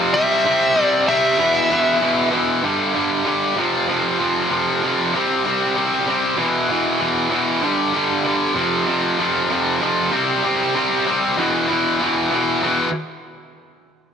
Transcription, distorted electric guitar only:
0.00 0.13 F2 medium
0.00 0.13 C3 medium
0.00 0.13 F3 medium
0.15 0.44 C3 medium
0.15 0.45 G3 loud
0.15 0.45 C4 medium
0.45 0.75 C3 medium
0.45 0.76 G3 medium
0.45 0.76 C4 medium
0.76 1.06 C3 loud
0.76 1.07 G3 loud
0.76 1.07 C4 loud
1.08 1.37 C3 medium
1.08 1.37 G3 loud
1.08 1.37 C4 loud
1.38 1.69 E2 loud
1.38 1.70 B2 loud
1.38 1.70 E3 loud
1.70 2.00 E2 medium
1.70 2.01 B2 medium
1.70 2.01 E3 medium
2.01 2.30 E2 loud
2.01 2.31 B2 loud
2.01 2.32 E3 loud
2.31 2.61 E2 medium
2.31 2.62 B2 medium
2.31 2.62 E3 medium
2.62 2.92 G2 medium
2.62 2.93 D3 medium
2.62 2.94 G3 medium
2.93 3.24 G2 medium
2.93 3.25 D3 medium
2.93 3.26 G3 medium
3.25 3.55 G2 medium
3.25 3.55 D3 medium
3.25 3.56 G3 medium
3.56 3.87 F2 medium
3.56 3.88 C3 medium
3.56 3.88 F3 loud
3.88 4.18 F2 medium
3.88 4.19 C3 medium
3.88 4.19 F3 loud
4.19 4.48 F2 medium
4.19 4.49 C3 medium
4.19 4.50 F3 medium
4.50 4.81 F2 medium
4.50 4.82 C3 medium
4.50 4.83 F3 loud
4.82 5.11 F2 medium
4.82 5.12 C3 medium
4.82 5.12 F3 medium
5.13 5.44 C3 medium
5.13 5.44 G3 loud
5.13 5.45 C4 loud
5.45 5.75 C3 medium
5.45 5.75 G3 medium
5.45 5.76 C4 medium
5.76 6.05 C3 medium
5.76 6.06 G3 medium
5.76 6.07 C4 loud
6.06 6.36 C3 medium
6.06 6.36 G3 medium
6.06 6.37 C4 medium
6.37 6.67 E2 medium
6.37 6.68 B2 loud
6.37 6.69 E3 loud
6.68 6.98 E2 medium
6.68 6.99 B2 medium
6.68 6.99 E3 medium
6.99 7.29 E2 loud
6.99 7.29 B2 medium
6.99 7.30 E3 loud
7.30 7.60 E2 medium
7.30 7.60 B2 medium
7.30 7.61 E3 medium
7.62 7.92 G2 medium
7.62 7.93 D3 medium
7.62 7.93 G3 medium
7.94 8.22 G2 medium
7.94 8.23 D3 medium
7.94 8.24 G3 medium
8.23 8.54 G2 medium
8.23 8.54 D3 medium
8.23 8.54 G3 loud
8.54 8.85 F2 medium
8.54 8.86 C3 medium
8.54 8.87 F3 loud
8.86 9.17 F2 medium
8.86 9.18 C3 loud
8.86 9.18 F3 medium
9.18 9.48 F2 medium
9.18 9.48 C3 medium
9.18 9.49 F3 medium
9.49 9.80 F2 loud
9.49 9.80 C3 loud
9.49 9.81 F3 medium
9.81 10.10 F2 medium
9.81 10.10 C3 medium
9.81 10.11 F3 medium
10.12 10.42 C3 medium
10.12 10.43 G3 medium
10.12 10.43 C4 medium
10.43 10.73 C3 medium
10.43 10.74 G3 medium
10.43 10.75 C4 medium
10.75 11.05 C3 medium
10.75 11.06 G3 medium
10.75 11.06 C4 medium
11.06 11.35 C3 medium
11.06 11.36 G3 medium
11.06 11.36 C4 loud
11.37 11.66 E2 loud
11.37 11.67 B2 loud
11.37 11.68 E3 loud
11.67 11.99 E2 medium
11.67 11.99 B2 medium
11.67 12.00 E3 medium
12.00 12.29 E2 medium
12.00 12.31 B2 medium
12.00 12.31 E3 loud
12.31 12.60 E2 medium
12.31 12.61 B2 medium
12.31 12.61 E3 medium
12.63 12.87 E2 medium
12.63 12.88 B2 medium
12.63 12.88 E3 medium

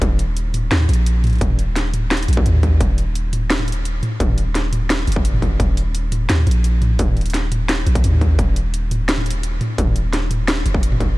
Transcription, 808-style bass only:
0.02 0.70 D#1 loud
0.71 0.87 D#2 medium
0.89 1.40 A#1 medium
1.41 2.27 D#1 loud
2.28 2.44 A#1 medium
2.46 2.80 D#2 medium
2.81 4.02 D#1 loud
4.20 5.06 D#1 loud
5.07 5.53 F1 medium
5.51 5.59 D#1 medium
5.60 6.28 D#1 loud
6.29 6.46 D#2 medium
6.47 6.98 A#1 medium
6.99 7.85 D#1 loud
7.86 8.03 A#1 medium
8.04 8.38 D#2 medium
8.39 9.60 D#1 loud
9.78 10.64 D#1 loud
10.66 11.11 F1 medium
11.09 11.17 D#1 medium

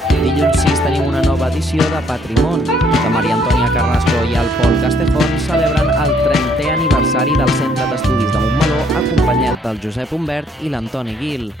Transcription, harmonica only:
3.80 4.10 G4 medium
4.08 4.26 A4 medium
4.25 4.38 B4 medium
4.36 5.34 E4 loud
7.77 7.93 G5 medium
7.92 8.06 E5 medium
8.04 8.62 D5 medium
8.61 8.88 B4 medium
8.89 9.17 B4 medium

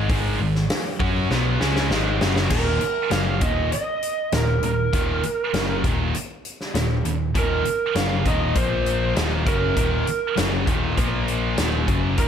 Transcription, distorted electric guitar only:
0.10 0.38 G#2 medium
0.10 0.38 D#3 medium
0.10 0.40 G#3 loud
0.39 0.64 G#2 medium
0.39 0.64 D#3 medium
1.00 1.29 F#3 medium
1.00 1.29 C#4 medium
1.00 1.30 F#4 medium
1.30 1.60 B2 medium
1.30 1.60 F#3 loud
1.30 1.60 B3 medium
1.61 1.90 C#3 medium
1.61 1.90 G#3 medium
1.61 1.91 C#4 loud
1.91 2.20 G#2 medium
1.91 2.20 D#3 loud
1.91 2.21 G#3 medium
2.21 2.50 F#2 medium
2.21 2.51 C#3 medium
2.21 2.51 F#3 loud
2.51 2.80 D#2 medium
2.51 2.81 A#2 medium
2.51 2.81 D#3 loud
2.82 muted distorted electric guitar stroke medium
3.12 3.41 F#2 medium
3.12 3.42 C#3 loud
3.12 3.42 F#3 medium
3.42 3.71 D#2 medium
3.42 3.71 A#2 medium
3.42 3.72 D#3 medium
4.33 4.57 D#2 medium
4.33 4.57 A#2 medium
4.64 4.87 D#2 medium
4.64 4.88 A#2 medium
4.93 5.22 D#2 medium
4.93 5.23 A#2 medium
4.93 5.23 D#3 loud
5.24 muted distorted electric guitar stroke medium
5.54 5.83 F#2 medium
5.54 5.83 C#3 loud
5.54 5.84 F#3 loud
5.84 6.13 D#2 medium
5.84 6.14 A#2 medium
5.84 6.14 D#3 medium
6.75 6.99 D#2 medium
6.75 6.99 A#2 medium
7.06 7.29 D#2 medium
7.06 7.30 A#2 medium
7.35 7.64 D#2 loud
7.35 7.65 A#2 medium
7.35 7.65 D#3 loud
7.67 muted distorted electric guitar stroke medium
7.96 8.25 F#2 medium
7.96 8.25 C#3 loud
7.96 8.25 F#3 loud
8.26 8.55 D#2 medium
8.26 8.55 A#2 medium
8.26 8.56 D#3 loud
8.56 9.15 A#2 medium
8.56 9.16 F3 medium
8.56 9.16 A#3 medium
9.15 9.45 D#2 medium
9.15 9.46 A#2 medium
9.15 9.46 D#3 medium
9.46 9.75 F#2 medium
9.46 9.76 C#3 medium
9.46 9.76 F#3 loud
9.76 10.05 D#2 medium
9.76 10.06 A#2 medium
9.76 10.06 D#3 loud
10.07 muted distorted electric guitar stroke medium
10.37 10.66 F#2 medium
10.37 10.66 C#3 medium
10.37 10.67 F#3 loud
10.66 10.96 D#2 medium
10.66 10.95 A#2 medium
10.66 10.97 D#3 medium
10.96 11.56 A#2 medium
10.96 11.57 F3 loud
10.96 11.57 A#3 medium
11.58 11.87 D#2 medium
11.58 11.88 A#2 medium
11.58 11.88 D#3 loud
11.87 12.17 F#2 medium
11.87 12.17 C#3 medium
11.87 12.17 F#3 medium
12.18 12.27 D#2 medium
12.18 12.27 A#2 medium
12.18 12.27 D#3 medium

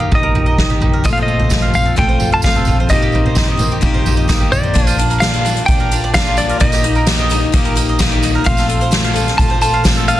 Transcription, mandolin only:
0.00 0.10 D#4 medium
0.00 0.23 G4 medium
0.00 0.24 D#5 medium
0.12 0.34 D#4 medium
0.23 0.70 A#4 medium
0.35 0.57 D#4 medium
0.46 0.93 D#5 medium
0.58 0.80 D#4 medium
0.70 1.05 G4 medium
0.82 1.05 D#4 medium
0.94 1.05 A#4 medium
1.05 1.27 F4 medium
1.18 1.39 A4 medium
1.28 1.50 F4 medium
1.39 1.85 C5 medium
1.51 1.96 F4 medium
1.62 2.09 F5 medium
1.85 2.08 A4 medium
1.97 2.19 F4 medium
2.09 2.55 C5 medium
2.20 2.43 F4 medium
2.32 2.79 F5 medium
2.44 2.66 F4 medium
2.56 2.80 A4 medium
2.67 2.90 F4 medium
2.80 2.91 C5 medium
2.91 3.14 D#4 medium
3.02 3.48 G4 medium
3.15 3.36 D#4 medium
3.26 3.48 C5 medium
3.37 3.82 D#4 medium
3.48 3.94 D#5 medium
3.72 4.18 G4 medium
3.83 4.05 D#4 medium
3.94 4.17 C5 medium
4.07 4.28 D#4 medium
4.17 4.63 D#5 medium
4.29 4.51 D#4 medium
4.40 4.73 G4 medium
4.52 4.75 D#4 medium
4.63 4.75 C5 medium
4.74 4.97 D4 medium
4.87 5.33 F4 medium
4.99 5.20 D4 medium
5.10 5.33 A#4 medium
5.21 5.44 D4 medium
5.34 5.80 D5 medium
5.45 5.67 D4 medium
5.68 5.91 D4 medium
5.80 6.04 A#4 medium
5.93 6.14 D4 medium
6.04 6.50 D5 medium
6.16 6.38 D4 medium
6.27 6.61 F4 medium
6.39 6.60 D4 medium
6.50 6.61 A#4 medium
6.61 6.83 D#4 loud
6.73 6.95 G4 medium
6.84 7.06 D#4 medium
6.96 7.42 A#4 medium
7.07 7.30 D#4 medium
7.19 7.65 D#5 medium
7.31 7.52 D#4 medium
7.53 7.75 D#4 medium
7.65 8.11 A#4 medium
7.76 7.99 D#4 medium
7.89 8.35 D#5 medium
8.00 8.23 D#4 medium
8.12 8.46 G4 medium
8.24 8.46 D#4 medium
8.35 8.46 A#4 medium
8.46 8.68 F4 loud
8.59 8.81 A4 medium
8.69 8.91 F4 medium
8.81 9.27 C5 medium
8.93 9.14 F4 medium
9.05 9.50 F5 medium
9.16 9.39 F4 medium
9.40 9.61 F4 medium
9.50 9.96 C5 medium
9.62 9.84 F4 medium
9.74 10.19 F5 medium
9.85 10.07 F4 medium
9.96 10.19 A4 medium
10.08 10.19 F4 medium

